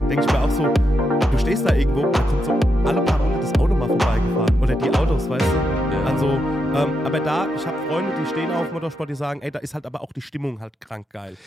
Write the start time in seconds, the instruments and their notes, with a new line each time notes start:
Already playing: analog synth pad D3 A#3 G4, supersaw synth A#3 D4 F4 A#4 D5
0.17 supersaw synth A#3 D4 F4 A#4 F5
0.29 kick, clap
0.64 supersaw synth A#3 D4 F4 A#4 F5
0.76 kick
0.99 supersaw synth A#3 D4 F4 A#4 C5
1.10 supersaw synth A#3 D4 F4 A#4 G5
1.22 kick, clap
1.34 supersaw synth A#3 D4 F4 A#4 F5
1.69 analog synth pad F3 G4, supersaw synth A#3 D4 F4 G4 A#4, kick
2.03 supersaw synth A#3 D4 F4 G4 C5
2.15 kick, clap
2.50 supersaw synth A#3 D4 F4 G4 C5
2.62 kick
2.85 supersaw synth A#3 D4 F4 G4 A#4
2.96 supersaw synth A#3 D4 F4 G4 D5
3.08 kick, clap
3.20 supersaw synth A#3 D4 F4 G4 C5
3.55 supersaw synth A#3 D4 F4 G4 A#4, kick
3.90 supersaw synth A#3 D4 F4 G4 C5
4.01 kick, clap
4.36 supersaw synth A#3 D4 F4 G4 C5
4.48 kick
4.71 supersaw synth A#3 D4 F4 G4 A#4
4.82 supersaw synth A#3 D4 F4 G4 D5, clap
4.94 kick, clap
5.06 supersaw synth A#3 D4 F4 G4 C5
5.41 analog synth pad D#3 C4 A#4, supersaw synth A#3 C4 D#4 G4 A#4, snare, floor tom, impact